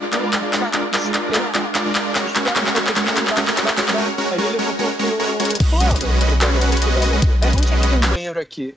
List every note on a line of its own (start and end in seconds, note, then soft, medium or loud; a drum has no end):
0.13 0.21 G#3 medium
0.13 0.21 D4 medium
0.13 0.21 F4 medium
0.13 0.21 A#4 medium
0.13 0.21 D5 loud
0.13 clap medium
0.13 closed hi-hat medium
0.23 0.31 G#3 medium
0.23 0.31 D4 medium
0.23 0.31 F4 medium
0.23 0.31 A#4 medium
0.23 0.31 D5 medium
0.33 0.51 G#3 medium
0.33 0.51 D4 medium
0.33 0.51 F4 medium
0.33 0.51 A#4 medium
0.33 0.51 D5 medium
0.33 clap medium
0.33 closed hi-hat medium
0.53 0.63 G#3 medium
0.53 0.63 D4 medium
0.53 0.63 F4 medium
0.53 0.63 A#4 medium
0.53 0.63 D5 medium
0.53 clap medium
0.53 open hi-hat medium
0.73 0.84 G#3 medium
0.73 0.84 D4 medium
0.73 0.84 F4 medium
0.73 0.84 A#4 medium
0.73 0.84 D5 loud
0.73 clap medium
0.73 closed hi-hat medium
0.94 1.02 G#3 medium
0.94 1.02 D4 medium
0.94 1.02 F4 medium
0.94 1.02 A#4 medium
0.94 1.02 D5 loud
0.94 clap medium
0.94 closed hi-hat medium
1.04 1.12 G#3 medium
1.04 1.12 D4 medium
1.04 1.12 F4 medium
1.04 1.12 A#4 medium
1.04 1.12 D5 medium
1.14 1.32 G#3 medium
1.14 1.32 D4 medium
1.14 1.32 F4 medium
1.14 1.32 A#4 medium
1.14 1.32 D5 medium
1.14 clap medium
1.14 closed hi-hat medium
1.34 1.45 G#3 medium
1.34 1.45 D4 medium
1.34 1.45 F4 medium
1.34 1.45 A#4 medium
1.34 1.45 D5 loud
1.34 clap medium
1.34 closed hi-hat medium
1.55 1.65 G#3 medium
1.55 1.65 D4 medium
1.55 1.65 F4 medium
1.55 1.65 A#4 medium
1.55 1.65 D5 medium
1.55 clap medium
1.55 closed hi-hat medium
1.75 1.83 G#3 medium
1.75 1.83 D4 medium
1.75 1.83 F4 medium
1.75 1.83 A#4 medium
1.75 1.83 D5 loud
1.75 clap medium
1.75 closed hi-hat medium
1.86 1.93 G#3 medium
1.86 1.93 D4 medium
1.86 1.93 F4 medium
1.86 1.93 A#4 medium
1.86 1.93 D5 loud
1.95 2.13 G#3 medium
1.95 2.13 D4 medium
1.95 2.13 F4 medium
1.95 2.13 A#4 medium
1.95 2.13 D5 medium
1.95 clap medium
1.95 closed hi-hat medium
2.15 2.26 G#3 medium
2.15 2.26 C#4 medium
2.15 2.26 F#4 medium
2.15 2.26 A#4 medium
2.15 2.26 C#5 loud
2.15 clap medium
2.15 open hi-hat medium
2.36 2.46 G#3 medium
2.36 2.46 C#4 medium
2.36 2.46 F#4 medium
2.36 2.46 A#4 medium
2.36 2.46 C#5 loud
2.36 clap loud
2.36 closed hi-hat medium
2.46 clap medium
2.56 2.64 G#3 loud
2.56 2.64 C#4 medium
2.56 2.64 F#4 medium
2.56 2.64 A#4 medium
2.56 2.64 C#5 loud
2.56 clap loud
2.56 closed hi-hat medium
2.66 2.74 G#3 medium
2.66 2.74 C#4 medium
2.66 2.74 F#4 medium
2.66 2.74 A#4 medium
2.66 2.74 C#5 medium
2.66 clap medium
2.76 2.86 G#3 medium
2.76 2.86 C#4 medium
2.76 2.86 F#4 medium
2.76 2.86 A#4 medium
2.76 2.86 C#5 loud
2.76 clap loud
2.76 closed hi-hat medium
2.87 clap medium
2.96 3.05 G#3 loud
2.96 3.05 C#4 medium
2.96 3.05 F#4 medium
2.96 3.05 A#4 medium
2.96 3.05 C#5 loud
2.96 clap loud
2.96 closed hi-hat medium
3.07 3.14 G#3 medium
3.07 3.14 C#4 medium
3.07 3.14 F#4 medium
3.07 3.14 A#4 medium
3.07 3.14 C#5 medium
3.07 clap medium
3.16 3.27 G#3 medium
3.16 3.27 C#4 medium
3.16 3.27 F#4 medium
3.16 3.27 A#4 medium
3.16 3.27 C#5 loud
3.16 clap loud
3.16 closed hi-hat medium
3.27 clap medium
3.37 3.45 G#3 medium
3.37 3.45 C#4 medium
3.37 3.45 F#4 medium
3.37 3.45 A#4 medium
3.37 3.45 C#5 loud
3.37 clap medium
3.37 closed hi-hat medium
3.47 3.55 G#3 medium
3.47 3.55 C#4 medium
3.47 3.55 F#4 medium
3.47 3.55 A#4 medium
3.47 3.55 C#5 loud
3.47 clap medium
3.57 3.67 G#3 loud
3.57 3.67 C#4 medium
3.57 3.67 F#4 loud
3.57 3.67 A#4 medium
3.57 3.67 C#5 loud
3.57 clap loud
3.57 closed hi-hat medium
3.68 clap medium
3.77 3.86 G#3 loud
3.77 3.86 C#4 medium
3.77 3.86 F#4 medium
3.77 3.86 A#4 medium
3.77 3.86 C#5 loud
3.77 clap loud
3.77 open hi-hat loud
3.88 3.96 G#3 medium
3.88 3.96 C#4 medium
3.88 3.96 F#4 medium
3.88 3.96 A#4 medium
3.88 3.96 C#5 medium
3.88 clap medium
3.98 4.08 G#3 loud
3.98 4.08 C#4 medium
3.98 4.08 F#4 medium
3.98 4.08 A#4 medium
3.98 4.08 C#5 loud
4.18 4.28 G#3 loud
4.18 4.28 C#4 medium
4.18 4.28 F#4 medium
4.18 4.28 A#4 medium
4.18 4.28 C#5 loud
4.38 4.49 G#3 medium
4.38 4.49 C#4 medium
4.38 4.49 F#4 medium
4.38 4.49 A#4 medium
4.38 4.49 C#5 loud
4.59 4.69 G#3 loud
4.59 4.69 C#4 loud
4.59 4.69 F#4 medium
4.59 4.69 A#4 medium
4.59 4.69 C#5 loud
4.79 4.89 G#3 medium
4.79 4.89 C#4 medium
4.79 4.89 F#4 medium
4.79 4.89 A#4 medium
4.79 4.89 C#5 loud
4.99 5.09 G#3 loud
4.99 5.09 C#4 medium
4.99 5.09 F#4 medium
4.99 5.09 A#4 medium
4.99 5.09 C#5 loud
5.20 5.30 G#3 loud
5.20 5.30 C#4 medium
5.20 5.30 F#4 loud
5.20 5.30 A#4 loud
5.20 5.30 C#5 loud
5.40 5.50 G#3 loud
5.40 5.50 C#4 medium
5.40 5.50 F#4 loud
5.40 5.50 A#4 medium
5.40 5.50 C#5 loud
5.40 closed hi-hat medium
5.45 closed hi-hat medium
5.50 closed hi-hat medium
5.55 closed hi-hat medium
5.60 7.20 B1 medium
5.60 5.70 G#3 medium
5.60 5.70 C#4 medium
5.60 5.70 F#4 medium
5.60 5.70 B4 medium
5.60 5.70 D#5 loud
5.60 kick loud
5.60 closed hi-hat medium
5.60 crash loud
5.80 5.88 G#3 loud
5.80 5.88 C#4 loud
5.80 5.88 F#4 medium
5.80 5.88 B4 medium
5.80 5.88 D#5 loud
5.80 closed hi-hat medium
5.91 5.98 G#3 medium
5.91 5.98 C#4 medium
5.91 5.98 F#4 medium
5.91 5.98 B4 medium
5.91 5.98 D#5 medium
5.91 kick medium
5.91 closed hi-hat medium
5.96 closed hi-hat medium
6.01 6.19 G#3 medium
6.01 6.19 C#4 medium
6.01 6.19 F#4 medium
6.01 6.19 B4 medium
6.01 6.19 D#5 medium
6.01 closed hi-hat medium
6.21 6.31 G#3 medium
6.21 6.31 C#4 medium
6.21 6.31 F#4 medium
6.21 6.31 B4 medium
6.21 6.31 D#5 loud
6.21 closed hi-hat medium
6.41 6.59 G#3 medium
6.41 6.59 C#4 medium
6.41 6.59 F#4 medium
6.41 6.59 B4 medium
6.41 6.59 C#5 loud
6.41 clap loud
6.41 closed hi-hat medium
6.61 6.70 G#3 medium
6.61 6.70 C#4 medium
6.61 6.70 F#4 medium
6.61 6.70 B4 medium
6.61 6.70 F#5 loud
6.61 closed hi-hat medium
6.72 6.79 G#3 medium
6.72 6.79 C#4 medium
6.72 6.80 F#4 medium
6.72 6.80 B4 medium
6.72 6.80 C#5 loud
6.72 closed hi-hat medium
6.77 closed hi-hat medium
6.82 7.00 G#3 medium
6.82 7.00 C#4 medium
6.82 7.00 F#4 medium
6.82 7.00 B4 medium
6.82 7.00 D#5 loud
6.82 closed hi-hat medium
7.02 7.10 G#3 medium
7.02 7.10 C#4 medium
7.02 7.10 F#4 medium
7.02 7.10 B4 medium
7.02 7.10 D#5 medium
7.02 open hi-hat medium
7.13 7.20 G#3 medium
7.13 7.20 C#4 medium
7.13 7.20 F#4 medium
7.13 7.20 B4 medium
7.13 7.20 D#5 medium
7.22 8.16 B1 medium
7.22 7.33 G#3 loud
7.22 7.32 C#4 medium
7.22 7.33 F#4 medium
7.22 7.33 B4 medium
7.22 7.33 D#5 loud
7.22 kick loud
7.22 closed hi-hat medium
7.42 7.51 G#3 loud
7.42 7.51 C#4 medium
7.42 7.51 F#4 medium
7.42 7.51 B4 medium
7.42 7.51 D#5 loud
7.42 closed hi-hat medium
7.53 7.61 G#3 medium
7.53 7.61 C#4 medium
7.53 7.61 F#4 medium
7.53 7.61 B4 medium
7.53 7.61 D#5 medium
7.53 kick medium
7.53 closed hi-hat soft
7.58 closed hi-hat medium
7.63 7.81 G#3 medium
7.63 7.81 C#4 medium
7.63 7.81 F#4 medium
7.63 7.81 B4 medium
7.63 7.81 D#5 medium
7.63 closed hi-hat medium
7.83 7.93 G#3 medium
7.83 7.93 C#4 medium
7.83 7.93 F#4 medium
7.83 7.93 B4 medium
7.83 7.93 D#5 loud
7.83 closed hi-hat medium
8.03 8.16 G#3 medium
8.03 8.16 C#4 medium
8.03 8.16 F#4 medium
8.03 8.16 B4 medium
8.03 8.16 C#5 loud
8.03 clap loud
8.03 closed hi-hat medium